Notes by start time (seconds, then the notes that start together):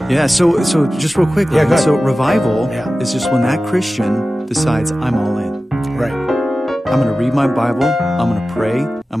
0.00 B1
0.57 F#3 G#3 C#4 D4 E4
1.15 D#2
1.53 G4 A#4
1.71 G3 C4 D#4 G4 C5
2.23 D5
2.28 A#1 A#2 C5 D#5
2.85 G3 C4 D#4
3.22 C5 F5
3.42 G#2
3.99 G#3 C4 F#4
4.56 D#2 D#3
5.13 G#3 C4 F#4
5.71 C#2
6.10 F#4 A#4
6.28 C4 C#4 D#4 F4 G#4 C5
6.68 A#4 C#5
6.85 G#1 C5 D#5
7.43 C4 C#4 D#4 F4
7.81 C5 F5
8.00 F2
8.56 A3 D#4 F4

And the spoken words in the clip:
Yeah. So, so just real quick, Yeah, Ryan, so revival Yeah. is just when that Christian decides I'm all in. Right. I'm going to read my Bible. I'm going to pray. I'm